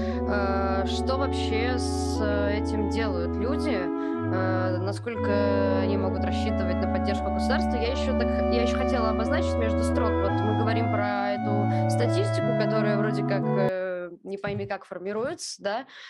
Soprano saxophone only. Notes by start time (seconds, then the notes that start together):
Already playing: C#5
0.12 B4
0.46 A4
1.15 A4
1.50 G#4
2.15 B4
2.48 A4
3.13 G#4
5.15 B4
5.82 A4
6.16 F#5
6.49 E5
6.83 F#5
7.86 D5
9.26 C#5
9.94 B4
10.28 G#5
10.65 F5
11.01 F#5
12.06 E5
13.42 B4